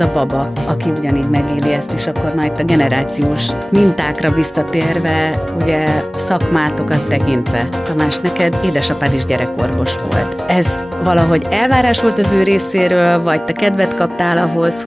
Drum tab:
CC |----------------|----------------|----------------|----------------|
HH |xxxxxxxxxxxxxxox|xxxxxxxxxxxxxxox|xxxxxxxxxxxxxxox|xxxxxxxxxxxxxxxx|
CP |----------------|----------------|----x-------x---|----x---xxxxxxxx|
SD |----o-------o---|----o-------o---|----o-------o---|----o-----------|
BD |o-------o-o-----|o-------o-------|o-------o-o-----|o-----o-o-------|

CC |x---------------|----------------|----------------|
HH |xxxxxxxxxxxxxxox|xxxxxxxxxxxxxxox|----------------|
CP |----x-------x---|----x-------x---|----------------|
SD |----o-------o---|----o-------o---|----------------|
BD |o---o---o---o---|o---o---o---o---|----------------|